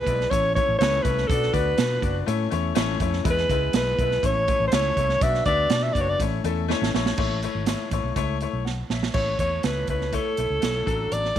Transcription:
Already playing: alto saxophone B4
0.07 fingered electric bass B1, upright piano G#3 B3 E4 D5, kick, closed hi-hat
0.21 snare
0.30 fingered electric bass A1, upright piano A3 C#4 E4 C#5, alto saxophone C#5, kick, closed hi-hat
0.55 upright piano A3 C#4 E4 C#5, alto saxophone C#5, kick, closed hi-hat
0.69 fingered electric bass A1
0.79 fingered electric bass C#2, upright piano A3 C#4 E4 B4, alto saxophone C#5, snare, closed hi-hat
1.03 fingered electric bass C2, upright piano A3 C#4 E4 C#5, alto saxophone B4, kick, closed hi-hat
1.18 snare
1.28 fingered electric bass B1, upright piano B3 D4 F#4 D5, alto saxophone A4, kick, closed hi-hat
1.42 snare
1.52 fingered electric bass D2, upright piano B3 D4 F#4 D5, alto saxophone B4, kick, closed hi-hat
1.76 fingered electric bass B2, upright piano B3 D4 F#4 B4, snare, closed hi-hat
2.01 fingered electric bass F#1, upright piano B3 D4 F#4 D5, kick, closed hi-hat
2.26 fingered electric bass A2, upright piano A3 C#4 E4 C#5, closed hi-hat
2.50 fingered electric bass E2, upright piano A3 C#4 E4 C#5, closed hi-hat
2.75 fingered electric bass A1, upright piano A3 C#4 E4 C#5, snare, closed hi-hat
3.00 fingered electric bass F2, upright piano A3 C#4 E4 C#5, kick, closed hi-hat
3.13 snare
3.24 fingered electric bass E2, upright piano G#3 B3 E4 B4, kick, closed hi-hat
3.30 alto saxophone B4
3.38 snare
3.49 fingered electric bass C#2, upright piano G#3 B3 E4 B4, kick, closed hi-hat
3.73 fingered electric bass B1, upright piano G#3 B3 E4 B4, alto saxophone B4, snare, closed hi-hat
3.99 fingered electric bass B1, upright piano G#3 B3 E4 B4, kick, closed hi-hat
4.11 snare
4.22 fingered electric bass A1, upright piano A3 C#4 E4 C#5, alto saxophone C#5, kick, closed hi-hat
4.48 upright piano A3 C#4 E4 C#5, kick, closed hi-hat
4.60 fingered electric bass A1
4.67 alto saxophone C5
4.72 fingered electric bass C#2, upright piano A3 C#4 E4 C#5, alto saxophone C#5, snare, closed hi-hat
4.97 fingered electric bass C2, upright piano A3 C#4 E4 C#5, kick, closed hi-hat
5.09 snare
5.21 fingered electric bass B1, upright piano B3 D4 F#4 D5, alto saxophone E5, kick, closed hi-hat
5.34 snare
5.45 fingered electric bass D2, upright piano B3 D4 F#4 E5, alto saxophone D5, kick, closed hi-hat
5.70 fingered electric bass B2, upright piano B3 D4 F#4 D5, snare, closed hi-hat
5.83 alto saxophone E5
5.93 fingered electric bass F#1, upright piano B3 D4 F#4, alto saxophone D5, kick, closed hi-hat
5.98 alto saxophone C#5, upright piano D5
6.10 alto saxophone D5
6.20 fingered electric bass A1, upright piano A3 C#4 E4 C#5, kick, closed hi-hat
6.44 fingered electric bass E2, upright piano A3 C#4 E4 A4, closed hi-hat
6.68 upright piano A3 C#4 E4 C#5, snare
6.82 fingered electric bass A1, snare
6.94 fingered electric bass A#1, upright piano A3 C#4 E4 C#5, snare
7.06 snare
7.18 fingered electric bass A1, upright piano A3 E4 C#5, kick, crash
7.42 upright piano A3 E4 C#5, closed hi-hat
7.55 fingered electric bass G#1
7.66 upright piano A3 E4 C#5, snare, closed hi-hat
7.91 fingered electric bass A1, upright piano A3 E4 C#5, kick, closed hi-hat
8.04 fingered electric bass B1
8.16 fingered electric bass C#2, upright piano A3 E4 C#5, kick, closed hi-hat
8.40 upright piano A3 E4 C#5, closed hi-hat
8.53 fingered electric bass B1
8.65 upright piano F#5, snare
8.90 fingered electric bass A#1, upright piano C#5 E5, snare
9.03 snare
9.14 fingered electric bass A1, upright piano A3 E4 C#5, alto saxophone C#5, kick, crash
9.39 fingered electric bass E2, upright piano A3 E4 C#5, alto saxophone C#5, kick, closed hi-hat
9.63 fingered electric bass C#2, upright piano A3 E4 C#5, alto saxophone B4, snare, closed hi-hat
9.87 fingered electric bass C#2, upright piano A3 E4 C#5, alto saxophone B4, kick, closed hi-hat
10.01 snare
10.12 upright piano A3 E4 C#5, alto saxophone A4, kick, closed hi-hat
10.37 fingered electric bass B1, upright piano A3 E4 C#5, closed hi-hat
10.50 fingered electric bass C#2
10.61 fingered electric bass B1, upright piano A3 E4 C#5, snare, closed hi-hat
10.86 fingered electric bass A1, upright piano F#3 D4 A4, kick, closed hi-hat
11.12 fingered electric bass A1, alto saxophone D5, closed hi-hat
11.25 snare
11.35 upright piano F#3 D4

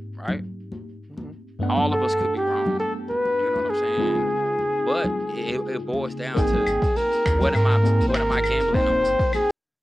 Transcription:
Already playing: fm electric piano G#2 A#3 C4 D#4 G4
0.13 shaker
0.28 high conga, low conga, shaker
0.43 shaker
0.60 shaker
0.72 high conga, shaker
0.89 shaker
1.03 shaker
1.18 high conga
1.32 shaker
1.48 shaker
1.59 fm electric piano G2 A3 B3 D4 F#5, shaker
1.77 high conga, low conga
1.92 flugelhorn A4, shaker
2.09 shaker
2.21 muted conga, high conga, shaker
2.37 flugelhorn G4, shaker
2.52 shaker
2.66 high conga, low conga, shaker
2.80 flugelhorn A4, shaker
2.97 shaker
3.09 flugelhorn B4, high conga, shaker
3.25 muted conga, shaker
3.40 shaker
3.56 high conga
3.69 flugelhorn G#4, muted conga, shaker
3.86 shaker
3.97 fm electric piano C#3 G#3 C4 D#4 F4, shaker
4.15 high conga, shaker
4.29 shaker
4.45 shaker
4.58 high conga, shaker
4.75 shaker
4.88 shaker
5.04 high conga, low conga, shaker
5.19 shaker
5.34 shaker
5.48 high conga, shaker
5.65 shaker
5.79 shaker
5.93 high conga
6.08 shaker
6.23 shaker
6.35 sub bass G#1, fm electric piano A#3 C4 D#4 G5, flugelhorn G#4, kick, open hi-hat, shaker
6.53 high conga, low conga
6.66 sub bass G#1, claves, shaker
6.82 kick, open hi-hat, shaker
6.96 flugelhorn A#4, open hi-hat, high conga, shaker
7.11 open hi-hat, shaker
7.26 sub bass D#2, finger snap, kick, shaker
7.41 open hi-hat, high conga, low conga, shaker
7.55 sub bass G#2, flugelhorn A#4, open hi-hat, claves, shaker
7.70 open hi-hat, shaker
7.83 fm electric piano A#3 C4 D#4 G#4, high conga, shaker
8.00 sub bass G#1, open hi-hat, shaker
8.09 flugelhorn C5
8.14 flugelhorn A#4, finger snap, open hi-hat, shaker
8.30 high conga, shaker
8.44 claves, shaker
8.60 sub bass D#1, open hi-hat, shaker
8.73 fm electric piano A#3 C4 D#4 G5, flugelhorn C5, kick, open hi-hat, shaker
8.90 high conga
9.04 sub bass G#1, shaker
9.19 kick, open hi-hat, shaker
9.32 flugelhorn G#4, open hi-hat, high conga, claves, shaker

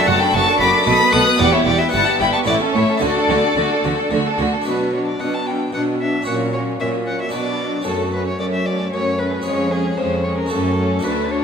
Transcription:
Already playing: harpsichord D4 F#4 A4
0.07 double bass section F#1, harpsichord F#2, cello section F#2, viola section A3, violin section F#4 A5, violin F#5
0.19 viola section D4, violin section A4 B5, violin G5
0.34 double bass section F#1, harpsichord F#2, cello section F#2, viola section A3, violin section F#4 C#6, violin A5
0.46 viola section D4, violin section A4
0.60 double bass section F#1, cello section F#2, harpsichord F#2, viola section A3, violin section F#4 D6, violin B5
0.73 viola section D4, violin section A4
0.83 double bass section B1, cello section B2, viola section A3, harpsichord B3 F#4 A4, violin section A4
0.87 harpsichord B2, violin B5, violin section D#6
0.99 viola section B3, violin section B4
1.12 double bass section B1, cello section B2, harpsichord B2, viola section A3, violin section A4 F#6, violin D#6
1.26 viola section B3, violin section B4
1.36 cello section E2, harpsichord E2 B3 E4 G4, viola section G3, violin D5
1.40 double bass section E1, violin section G4 F#5
1.52 viola section B3, violin section E4 E5, violin C#5
1.65 double bass section E1, cello section E2, harpsichord E2, viola section G3, violin section G4 F#5, violin D5
1.79 viola section B3, violin section E4 G5, violin E5
1.89 double bass section G1, cello section G2, viola section G3, harpsichord B3 E4 B4, violin section E4, violin F#5
1.94 harpsichord G2, violin section A5
2.06 viola section B3, violin section G4
2.19 double bass section G1, cello section G2, harpsichord G2, viola section G3, violin section E4 B5, violin G5
2.32 viola section B3, violin section G4 C#6, violin A5
2.44 double bass section A1, cello section A2, viola section A3, harpsichord C#4 E4 A4, violin section E4 F#5, violin D5
2.48 harpsichord A2
2.60 viola section C#4, violin section A4
2.73 double bass section A1, cello section A2, harpsichord A2, viola section A3, violin section E4 E5, violin C#5
2.88 viola section C#4, violin section A4
2.97 double bass section D2, cello section D3, viola section A3, harpsichord D4 F#4 A4, violin A4
3.02 harpsichord D3, violin section F#4 D5
3.15 viola section D4, violin section A4
3.29 double bass section D2, cello section D3, harpsichord D3, viola section A3, violin section F#4
3.43 viola section D4, violin section A4
3.56 double bass section D2, harpsichord D3, cello section D3, viola section A3, violin section F#4
3.70 viola section D4, violin section A4
3.84 double bass section D2, harpsichord D3, cello section D3, viola section A3, violin section F#4
3.96 viola section D4, violin section A4
4.11 double bass section D2, harpsichord D3, cello section D3, viola section A3, violin section F#4
4.25 viola section D4, violin section A4
4.38 double bass section D2, harpsichord D3, cello section D3, viola section A3, violin section F#4
4.53 viola section D4, violin section A4
4.62 harpsichord D4 F#4 B4, violin B4
4.66 harpsichord B2, cello section B2, viola section F#3, violin section D4 F#4
4.93 viola section F#3, violin section D4 F#4, violin C#5
5.08 violin D5
5.20 cello section B2, harpsichord B2, viola section F#3, violin section D4 F#4, violin F#5
5.34 violin A5
5.46 viola section F#3, violin section D4 F#4, violin G5
5.73 harpsichord B2, cello section B2, viola section F#3, violin section D4 F#4, violin F#5
6.00 viola section F#3, violin section D4 F#4, violin E5
6.22 harpsichord C#4 F#4 C#5
6.27 harpsichord A#2, cello section A#2, viola section F#3, violin section C#4 F#4, violin F#5
6.53 viola section F#3, violin section C#4 F#4, violin C#5
6.80 harpsichord A#2, cello section A#2, viola section F#3, violin section C#4 F#4, violin E5
7.07 viola section F#3, violin section C#4 F#4, violin F#5
7.22 violin E5
7.29 harpsichord D4 F#4 B4
7.33 harpsichord B2, cello section B2, viola section F#3, violin section D4 F#4, violin D5
7.60 viola section F#3, violin section D4 F#4
7.82 harpsichord C#4 F#4 A4
7.86 harpsichord F#2, cello section F#2, viola section A3, violin section C#4 F#4, violin A4
8.13 viola section A3, violin section C#4 F#4, violin B4
8.27 violin C#5
8.39 harpsichord F#2, cello section F#2, viola section A3, violin section C#4 F#4, violin D5
8.53 violin E5
8.66 viola section A3, violin section C#4 F#4, violin D5
8.92 cello section F#2, harpsichord F#2, viola section A3, violin section C#4 F#4, violin C#5
9.19 viola section A3, violin section C#4 F#4, violin B4
9.42 cello section F2, harpsichord C#4 G#4, violin section G#4
9.46 harpsichord F2, viola section G#3, violin section C#4, violin C#5
9.71 viola section G#3, violin section C#4 G#4, violin G#4
9.97 cello section F2, harpsichord F2, viola section G#3, violin section C#4 G#4, violin C5
10.24 viola section G#3, violin section C#4 G#4, violin C#5
10.38 violin A#4
10.46 harpsichord C#4 F#4 A4, violin A4
10.50 cello section F#2, harpsichord F#2, viola section A3, violin section C#4 F#4
10.78 viola section A3, violin section C#4 F#4
10.99 harpsichord D4 F#4 A4
11.04 harpsichord D2, cello section D2, viola section A3, violin section D4 A4, violin B4
11.30 viola section A3, violin section D4 A4, violin C#5

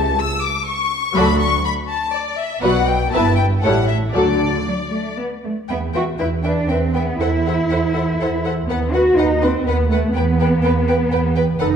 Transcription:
Already playing: double bass section C#2, cello section C#2, violin section A5
0.19 violin section E6
0.43 violin section D6
0.67 violin section C#6
1.16 double bass section D2, cello section D2, viola section F#3 F#4, violin section A4 D5 B5
1.40 violin section C#6
1.65 violin section B5
1.90 violin section A5
2.15 violin section D5
2.39 violin section E5
2.63 double bass section B1, cello section B2, viola section F#3 F#4, violin section B4 D5 F#5
2.87 violin section G5
3.12 double bass section G1, cello section G2, viola section B3 E4, violin section B4 E5 A5
3.36 violin section G5
3.61 double bass section A1, cello section A2, viola section G3 E4, violin section A4 C#5 F#5
3.88 violin section E5
4.13 double bass section D2, cello section D3, viola section F#3 F#4, violin section A4 D5
4.67 cello section F#3
4.92 cello section A3
5.19 cello section B3
5.45 cello section A3
5.69 double bass section E2, cello section B3, viola section B4, violin section E5 G5
5.94 cello section F#4, viola section B4, violin section E5 G5
6.18 double bass section E2, cello section E4, viola section B4, violin section E5 G5
6.43 cello section D4, viola section B4, violin section E5 G5
6.69 double bass section E2, cello section C4, viola section B4, violin section E5 G5
6.95 cello section B3, viola section B4, violin section E5 G5
7.21 double bass section E2, cello section E4, viola section A4, violin section C5 F#5
7.47 viola section A4, violin section C5 F#5
7.70 double bass section E2, viola section A4, violin section C5 F#5
7.95 viola section A4, violin section C5 F#5
8.20 double bass section E2, viola section A4, violin section C5 F#5
8.44 viola section A4, violin section C5 F#5
8.69 double bass section D#2, cello section B3, violin section B4 F#5, viola section B4
8.94 cello section F#4, violin section B4 F#5, viola section B4
9.18 double bass section D#2, cello section D#4, violin section B4 F#5, viola section B4
9.42 cello section C4, violin section B4 F#5, viola section B4
9.67 double bass section D#2, cello section B3, violin section B4 F#5, viola section B4
9.90 cello section A3, violin section B4 F#5, viola section B4
10.15 double bass section E2, cello section B3, violin section B4 G5, viola section B4
10.39 violin section B4 G5, viola section B4
10.63 double bass section E2, viola section B4, violin section B4 G5
10.88 violin section B4 G5, viola section B4
11.12 double bass section E2, violin section B4 G5, viola section B4
11.36 violin section B4 G5, viola section B4
11.60 double bass section F#1, cello section D#4, viola section A4, violin section B4 F#5

